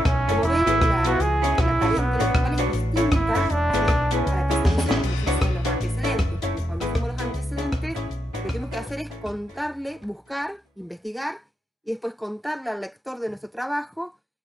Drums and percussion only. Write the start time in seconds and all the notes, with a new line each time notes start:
0.05 kick, cross-stick, closed hi-hat, cabasa
0.29 closed hi-hat, cabasa
0.43 closed hi-hat, cabasa
0.67 cross-stick, closed hi-hat, cabasa
0.81 kick, cross-stick, closed hi-hat, cabasa
1.04 closed hi-hat, cabasa
1.20 closed hi-hat, cabasa
1.44 closed hi-hat, cabasa
1.58 kick, cross-stick, closed hi-hat, cabasa
1.81 open hi-hat, cabasa
1.97 closed hi-hat, cabasa
2.20 closed hi-hat, cabasa
2.35 kick, cross-stick, closed hi-hat, cabasa
2.58 closed hi-hat, cabasa
2.73 closed hi-hat, cabasa
2.97 closed hi-hat, cabasa
3.12 kick, cross-stick, closed hi-hat, cabasa
3.35 open hi-hat, cabasa
3.50 closed hi-hat, cabasa
3.74 cross-stick, closed hi-hat, cabasa
3.88 kick, cross-stick, closed hi-hat, cabasa
4.11 closed hi-hat, cabasa
4.27 closed hi-hat, cabasa
4.51 closed hi-hat, cabasa
4.65 kick, snare, cabasa
4.78 snare
4.88 snare, cabasa
5.03 crash, cabasa
5.27 cross-stick, closed hi-hat, cabasa
5.41 kick, cross-stick, closed hi-hat, cabasa
5.65 closed hi-hat, cabasa
5.81 closed hi-hat, cabasa
6.05 closed hi-hat, cabasa
6.19 kick, cross-stick, closed hi-hat, cabasa
6.42 closed hi-hat, cabasa
6.57 closed hi-hat, cabasa
6.80 cross-stick, closed hi-hat, cabasa
6.95 kick, cross-stick, closed hi-hat, cabasa
7.18 closed hi-hat, cabasa
7.34 closed hi-hat, cabasa
7.58 closed hi-hat, cabasa
7.72 kick, cross-stick, closed hi-hat, cabasa
7.96 closed hi-hat, cabasa
8.11 closed hi-hat, cabasa
8.35 closed hi-hat, cabasa
8.49 kick, cross-stick, closed hi-hat, cabasa
8.72 closed hi-hat, cabasa
8.88 closed hi-hat, cabasa
9.11 closed hi-hat, cabasa
9.26 kick, cross-stick, closed hi-hat, cabasa
9.49 closed hi-hat, cabasa
9.64 closed hi-hat, cabasa
9.88 cross-stick, closed hi-hat, cabasa
10.02 kick, cross-stick, closed hi-hat, cabasa
10.25 closed hi-hat, cabasa
10.41 snare, cabasa
10.54 snare
10.65 cabasa
10.79 kick, mid tom, cabasa
10.92 floor tom
11.03 floor tom, cabasa